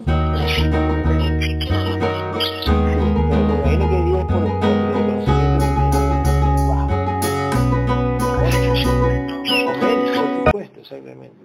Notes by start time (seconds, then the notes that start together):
0.07 D#2 D#3 F#3 D#4 F#4 A#4
0.39 F#3 D#4 F#4 A#4
0.57 D#2 D#4 F#4 A#4
0.71 D#3 F#3 D#4 F#4 A#4
0.89 D#4 F#4 A#4
1.03 D#2 F#3 D#4 F#4 A#4
1.21 D#4 F#4 A#4
1.69 F#2 F#3 D#4 F#4 A#4
1.86 D#4 F#4 A#4
2.00 D#3 F#3 D#4 F#4 A#4
2.33 F#3 D#4 F#4 A#4
2.66 D#2 D#3 G#3 B3 G#4 A#4
2.98 G#3 B3 G#4 A#4
3.16 D#2 B3 G#4 A#4
3.31 D#3 G#3 B3 G#4 A#4
3.49 B3 G#4 A#4
3.63 D#2 G#3 B3 G#4 A#4
3.81 B3 G#4 A#4
4.28 F#2 G#3 B3 G#4 A#4
4.46 B3 G#4 A#4
4.61 D#3 G#3 B3 G#4 A#4
4.93 G#3 B3 G#4 A#4
5.26 C#2 C#3 F#3 C#4 F#4 G#4
5.58 F#3 C#4 F#4 G#4, tambourine
5.76 C#2 C#4 F#4 G#4
5.92 C#3 F#3 C#4 F#4 G#4, tambourine
6.10 C#4 F#4 G#4
6.24 C#2 F#3 C#4 F#4 G#4, tambourine
6.42 C#4 F#4 G#4
6.57 tambourine
6.88 F#2 F#3 C#4 F#4 G#4
7.06 C#4 F#4 G#4
7.22 C#3 F#3 C#4 F#4 G#4, tambourine
7.54 B1 B3 C#4 F#4 B4, tambourine
7.72 C#4 F#4 B4
7.87 B3 C#4 F#4 B4
8.19 B3 C#4 F#4 B4, tambourine
8.37 B1 C#4 F#4 B4
8.51 B3 C#4 F#4 B4, tambourine
8.69 C#4 F#4 B4
8.84 B1 B3 C#4 F#4 B4, tambourine
9.02 C#4 F#4 B4
9.48 B3 C#4 F#4 B4
9.66 C#4 F#4 B4
9.81 B3 C#4 F#4 B4
10.14 B3 C#4 F#4 B4
10.46 D#2 D#3 F#3 D#4 F#4 A#4 D#5 F#5 D#6